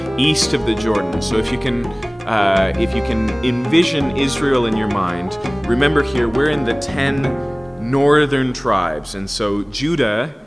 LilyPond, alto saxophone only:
\new Staff \with { instrumentName = "Alto saxophone" } { \time 4/4 \key f \minor \tempo 4 = 167 e'8 g'4 aes'4. aes'8 g'8~ | g'4 r4. e'8 aes'8 c''8~ | c''2~ c''8 r8 aes'8 g'8~ | g'4. f'4 aes'8 g'8 f'8 |
g'4 e'8 g'8 f'4 r4 | r1 | r1 | }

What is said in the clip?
east of the Jordan. So, if you can. Uh, if you can envision Israel in your mind, remember here, we're in the 10 northern tribes. And so Judah